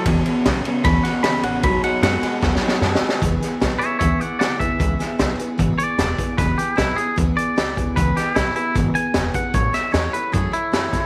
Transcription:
<<
  \new Staff \with { instrumentName = "Clean electric guitar" } { \time 4/4 \key e \mixolydian \tempo 4 = 152 r2 b''8 fis''8 b''8 fis''8 | b''8 fis''8 fis''2. | r4. <cis'' e''>8 <cis'' e''>8 <d'' fis''>8 <d'' fis''>8 e''8~ | e''4. r4 d''4. |
b'8 g'8 e'8 gis'8 r8 d''4. | b'8 g'8 e'8 e'8 r8 gis''4 fis''8 | cis''8 e''8 cis''8 b'8 gis'8 e'4. | }
  \new Staff \with { instrumentName = "Steel-string acoustic guitar" } { \time 4/4 \key e \mixolydian <cis e b cis' gis' cis''>8 <b cis' gis' cis''>8 <b cis' gis' cis''>8 <b cis' gis' cis''>8 <cis e b cis' gis' cis''>8 <b cis' gis' cis''>8 <b cis' gis' cis''>8 <b cis' gis' cis''>8 | <b dis' fis' gis'>8 <dis' fis' gis'>8 <b dis' fis' gis'>8 <dis' fis' gis'>8 <b dis' fis' gis'>8 <dis' fis' gis'>8 <b dis' fis' gis'>8 <dis' fis' gis'>8 | <cis e b e' gis' b'>8 <b e' gis' b'>8 <b e' gis' b'>8 <b e' gis' b'>8 <cis e b e' gis' b'>8 <b e' gis' b'>8 <b e' gis' b'>8 <b e' gis' b'>8 | <cis e b e' gis' b'>8 <b e' gis' b'>8 <b e' gis' b'>8 <b e' gis' b'>8 <cis e b e' gis' b'>8 <b e' gis' b'>8 <b e' gis' b'>8 <b e' gis' b'>8 |
<cis e b e' gis' b'>8 <b e' gis' b'>8 <b e' gis' b'>8 <b e' gis' b'>8 <cis e b e' gis' b'>8 <b e' gis' b'>8 <b e' gis' b'>8 <b e' gis' b'>8 | <cis e b e' gis' b'>8 <b e' gis' b'>8 <b gis' b'>8 <b e' gis' b'>8 <cis e b e' gis' b'>8 <b e' gis' b'>8 <b e' gis' b'>8 <b e' gis' b'>8 | <fis a e' a' cis''>8 <e' a' cis''>8 <fis e' a' cis''>8 <e' a' cis''>8 <fis a e' a' cis''>8 <e' a' cis''>8 <fis e' a' cis''>8 <e' a' cis''>8 | }
  \new Staff \with { instrumentName = "Clean electric guitar" } { \clef bass \time 4/4 \key e \mixolydian <e, b,>8 <e, b,>8 <e, cis>8 <e, cis>8 <e, b,>8 <e, b,>8 <e, cis>8 <e, cis>8 | <b, fis>8 <b, fis>8 <b, gis>8 <b, gis>8 <b, fis>8 <b, fis>8 <b, gis>8 <b, gis>8 | r1 | r1 |
r1 | r1 | r1 | }
  \new Staff \with { instrumentName = "Upright bass" } { \clef bass \time 4/4 \key e \mixolydian e,,8 r8 b,,8 r8 d,8 r8 cis,8 a,,8 | b,,8 r8 fis,8 r8 dis,8 r8 fis,8 r8 | e,,8 r8 b,,8 r8 d,8 r8 cis,8 d,8 | cis,8 r8 b,,8 r8 gis,,8 r8 e,,8 r8 |
e,,8 r8 b,,8 r8 d,8 r8 cis,8 d,8 | cis,8 r8 b,,8 r8 gis,,8 r8 e,,8 r8 | a,,8 r8 e,8 r8 fis,8 r8 fis,8 fis,8 | }
  \new DrumStaff \with { instrumentName = "Drums" } \drummode { \time 4/4 <bd cymr>8 cymr8 <cymr sn>8 cymr8 <bd cymr sn>8 <cymr sn>8 <cymr sn>8 cymr8 | <bd cymr>8 cymr8 <cymr sn>8 <cymr sn>8 \tuplet 3/2 { <bd sn>8 sn8 sn8 sn8 sn8 sn8 } | <hh bd sn>8 <hh sn>8 <hh sn>8 hh8 <hh bd>8 hh8 <hh sn>8 <hh bd>8 | <hh bd>8 <hh sn>8 <hh sn>8 hh8 <hh bd>8 hh8 <hh sn>8 <hh bd>8 |
<hh bd sn>8 hh8 <hh sn>8 hh8 <hh bd>8 hh8 <hh sn>8 <hh bd>8 | <hh bd>8 <hh sn>8 <hh sn>8 hh8 <hh bd>8 hh8 <hh sn>8 <hh bd>8 | <hh bd>8 <hh sn>8 <hh sn>8 hh8 <hh bd>8 hh8 <hh sn>8 <hh bd sn>8 | }
>>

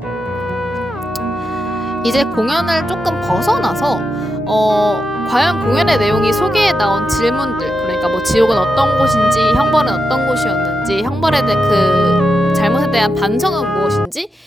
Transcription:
<<
  \new Staff \with { instrumentName = "Cor anglais" } { \time 3/4 \key aes \dorian \tempo 4 = 64 b'4 fis'4. dis'8 | f'4. r8 g'4 | aes'4 ees'4 c''4 | \key des \major ees''4. f''4 r8 |
ees''4 des''4 r8 aes'8 | }
  \new Staff \with { instrumentName = "Harp" } { \time 3/4 \key aes \dorian <b,, ges bes ees' ges'>16 fis,16 fis16 ais16 dis'16 ais16 dis'16 ais16 dis'16 ais16 fis16 fis,16 | c,16 g,16 ees16 bes16 d'16 g'16 ees'16 g'16 ees'16 g'16 bes16 g,16 | aes,,16 ees,16 ees16 c'16 ees'16 g'16 ees'16 g'16 ees'16 g'16 c'16 ees,16 | \key des \major c,16 g,16 ees16 bes16 ees'16 g'16 ees'16 bes'16 ees'16 g'16 bes16 g,16 |
des,16 aes,16 f16 aes16 des'16 ees'16 f'16 aes'16 f'16 ees'16 aes16 aes,16 | }
>>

